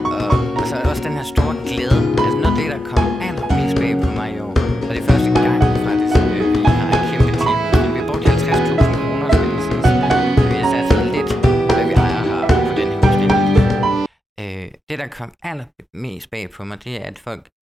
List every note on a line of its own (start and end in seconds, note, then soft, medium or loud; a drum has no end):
0.00 0.30 F#3 medium
0.00 0.31 B3 soft
0.00 0.31 D#4 medium
0.00 0.31 F#4 medium
0.05 0.29 C#6 medium
0.20 cajon slap medium
0.30 0.83 A#3 medium
0.30 0.85 C#4 medium
0.30 0.84 F#4 medium
0.30 0.85 A#4 medium
0.30 0.59 C#6 medium
0.30 cajon bass medium
0.56 1.59 A#5 medium
0.56 cajon slap medium
0.72 cajon slap soft
0.84 1.36 A#3 soft
0.84 1.37 C#4 medium
0.84 1.37 F#4 medium
0.84 1.38 A#4 medium
0.84 cajon bass medium
0.84 cajon slap soft
0.97 cajon slap medium
1.37 1.64 A#3 medium
1.37 1.65 C#4 medium
1.37 1.63 F#4 medium
1.37 1.63 A#4 medium
1.37 cajon bass medium
1.37 cajon slap medium
1.64 1.90 C#4 soft
1.64 1.90 F#4 soft
1.64 1.91 A#4 soft
1.77 cajon slap medium
1.90 2.44 G#2 medium
1.90 2.44 C#3 medium
1.90 2.43 G#3 medium
1.90 2.44 B3 medium
1.90 2.44 F4 medium
1.90 2.44 B4 medium
1.90 cajon bass medium
2.18 2.43 B5 medium
2.18 cajon slap medium
2.32 cajon slap soft
2.44 2.95 G#3 soft
2.44 2.96 B3 medium
2.44 2.97 F4 medium
2.44 2.98 B4 medium
2.44 2.99 B5 medium
2.44 cajon bass medium
2.44 cajon slap soft
2.58 cajon slap medium
2.97 3.23 G#3 medium
2.97 3.23 B3 medium
2.97 3.22 F4 medium
2.97 3.21 B4 medium
2.97 3.41 G#5 medium
2.97 cajon bass medium
2.97 cajon slap medium
3.23 3.50 G#3 soft
3.23 3.50 B3 soft
3.23 3.50 F4 soft
3.23 3.50 B4 soft
3.38 cajon slap medium
3.43 3.50 G#5 soft
3.49 4.03 F#2 medium
3.49 4.03 C#3 medium
3.49 4.00 F#3 medium
3.49 4.00 A#3 medium
3.49 4.02 C#4 medium
3.49 4.02 A#4 medium
3.49 4.53 F#5 medium
3.49 cajon bass medium
3.49 cajon slap soft
3.76 cajon slap medium
4.02 4.54 F#3 medium
4.02 4.55 A#3 medium
4.02 4.56 C#4 medium
4.02 4.56 A#4 medium
4.02 cajon bass medium
4.02 cajon slap soft
4.16 cajon slap medium
4.43 cajon slap soft
4.55 4.82 F#3 medium
4.55 4.82 A#3 medium
4.55 4.81 C#4 medium
4.55 4.80 A#4 medium
4.55 cajon bass medium
4.55 cajon slap medium
4.69 cajon bass soft
4.81 5.07 F#3 soft
4.81 5.08 A#3 soft
4.81 5.09 C#4 soft
4.81 5.09 A#4 soft
4.81 cajon slap medium
4.96 cajon slap medium
5.08 5.62 B2 medium
5.08 5.61 F#3 medium
5.08 5.62 B3 medium
5.08 5.62 D#4 medium
5.08 5.34 F#4 medium
5.08 5.62 F#4 loud
5.08 cajon bass medium
5.23 cajon slap soft
5.33 5.59 B3 medium
5.33 5.61 F#4 medium
5.33 5.60 G#5 medium
5.33 cajon slap medium
5.59 5.89 F#3 medium
5.59 6.10 B3 medium
5.59 5.89 B3 medium
5.59 6.14 G#4 medium
5.59 6.10 F#5 medium
5.59 cajon bass medium
5.64 5.88 D#4 medium
5.64 5.87 F#4 medium
5.75 cajon slap medium
5.88 6.14 B3 soft
5.88 6.15 D#4 soft
5.88 6.15 F#4 soft
6.11 6.42 F#3 medium
6.11 6.61 B3 medium
6.11 6.40 F#4 medium
6.11 6.63 F#5 medium
6.15 6.42 B3 medium
6.15 6.42 D#4 medium
6.15 6.40 F#4 medium
6.15 cajon bass medium
6.15 cajon slap medium
6.40 6.67 B3 soft
6.40 6.68 D#4 soft
6.40 6.68 F#4 soft
6.40 6.67 G#4 medium
6.55 cajon slap medium
6.62 6.90 B3 medium
6.62 6.91 G#5 medium
6.67 7.20 E3 medium
6.67 7.20 B3 medium
6.67 6.94 E4 medium
6.67 7.21 E4 medium
6.67 7.22 G#4 medium
6.67 cajon bass medium
6.81 cajon slap soft
6.90 7.35 B3 medium
6.90 7.19 F#4 medium
6.90 7.41 G#5 medium
6.90 cajon slap medium
7.19 7.72 E3 medium
7.19 7.73 B3 medium
7.19 7.73 E4 medium
7.19 7.72 G#4 medium
7.19 7.74 G#4 medium
7.19 cajon bass medium
7.34 cajon slap medium
7.39 7.45 E4 medium
7.39 7.48 C#6 medium
7.46 7.96 E4 medium
7.46 7.96 B5 loud
7.72 8.24 E3 medium
7.72 8.26 B3 medium
7.72 8.25 E4 medium
7.72 7.99 F#4 medium
7.72 8.25 G#4 medium
7.72 cajon bass medium
7.72 cajon slap medium
7.99 8.24 G#4 medium
8.14 cajon slap medium
8.25 8.77 E3 medium
8.25 8.79 C#4 medium
8.25 8.79 E4 loud
8.25 8.52 G#4 medium
8.25 8.79 G#4 medium
8.25 cajon bass medium
8.40 cajon slap soft
8.52 8.78 B3 medium
8.52 8.78 F#4 medium
8.52 8.80 G#5 medium
8.52 cajon slap medium
8.78 9.30 E3 medium
8.78 9.30 G#3 medium
8.78 9.31 C#4 medium
8.78 9.31 E4 medium
8.78 9.31 G#4 medium
8.78 9.32 G#4 medium
8.78 9.28 E5 medium
8.78 cajon bass medium
8.93 cajon slap medium
9.29 9.85 E3 medium
9.29 9.82 G#3 medium
9.29 9.85 C#4 medium
9.29 9.86 E4 medium
9.29 9.57 F#4 medium
9.29 9.86 G#4 medium
9.29 9.86 E5 medium
9.29 cajon bass medium
9.29 cajon slap medium
9.58 9.83 G#4 medium
9.71 cajon slap medium
9.84 10.39 F#2 medium
9.84 10.38 C#3 medium
9.84 10.37 F#3 medium
9.84 10.02 B3 medium
9.84 10.38 B3 medium
9.84 10.38 C#4 medium
9.84 10.10 F#4 medium
9.84 10.39 F#4 medium
9.84 10.03 F#5 medium
9.84 cajon bass medium
10.03 10.11 B3 medium
10.03 10.11 G#5 medium
10.10 10.61 B3 medium
10.10 10.37 F#4 medium
10.10 10.66 F#5 loud
10.10 cajon slap medium
10.37 10.89 F#3 medium
10.37 10.91 B3 medium
10.37 10.91 C#4 medium
10.37 10.91 F#4 medium
10.37 10.90 G#4 medium
10.37 cajon bass medium
10.51 cajon slap medium
10.63 11.14 C#4 medium
10.63 11.14 A#5 medium
10.90 11.42 F#3 medium
10.90 11.43 A#3 medium
10.90 11.43 C#4 medium
10.90 11.16 F#4 medium
10.90 11.44 F#4 medium
10.90 cajon bass medium
10.90 cajon slap medium
11.17 11.44 G#4 medium
11.30 cajon slap medium
11.43 11.95 E3 medium
11.43 14.06 G3 medium
11.43 11.97 B3 medium
11.43 13.01 E4 medium
11.43 11.97 E4 medium
11.43 11.70 G4 medium
11.43 11.98 G4 loud
11.43 14.06 B4 medium
11.43 cajon bass medium
11.57 cajon slap soft
11.69 11.95 B3 medium
11.69 11.97 F#4 medium
11.69 11.95 G5 medium
11.69 cajon slap medium
11.96 12.23 E3 medium
11.96 12.24 B3 medium
11.96 12.40 B3 medium
11.96 12.24 E4 medium
11.96 12.50 G4 medium
11.96 12.22 G4 medium
11.96 12.40 F#5 medium
11.96 cajon bass medium
12.10 cajon slap medium
12.24 12.50 B3 soft
12.24 12.51 E4 soft
12.24 12.50 G4 soft
12.41 12.49 G3 medium
12.41 12.50 E5 medium
12.49 12.77 E3 medium
12.49 12.77 B3 medium
12.49 13.01 B3 medium
12.49 12.76 E4 medium
12.49 12.76 F#4 medium
12.49 12.75 G4 medium
12.49 13.05 F#5 medium
12.49 cajon bass medium
12.49 cajon slap medium
12.76 13.02 B3 soft
12.76 13.03 E4 soft
12.76 13.02 G4 soft
12.76 13.02 G4 medium
13.02 13.56 G2 medium
13.02 13.56 D3 medium
13.02 13.54 G3 medium
13.02 13.55 B3 medium
13.02 13.29 B3 medium
13.02 13.55 D4 medium
13.02 14.06 D4 medium
13.02 13.28 G4 medium
13.02 13.55 G4 medium
13.02 13.28 G5 medium
13.02 cajon bass medium
13.16 cajon slap soft
13.30 13.80 B3 medium
13.30 13.56 G4 medium
13.30 13.84 G5 medium
13.30 cajon slap medium
13.55 14.06 G3 medium
13.55 14.06 B3 medium
13.55 14.06 D4 medium
13.55 14.06 G4 medium
13.55 14.06 A4 medium
13.55 cajon bass medium
13.70 cajon slap medium
13.83 14.06 D4 medium
13.83 14.06 B5 medium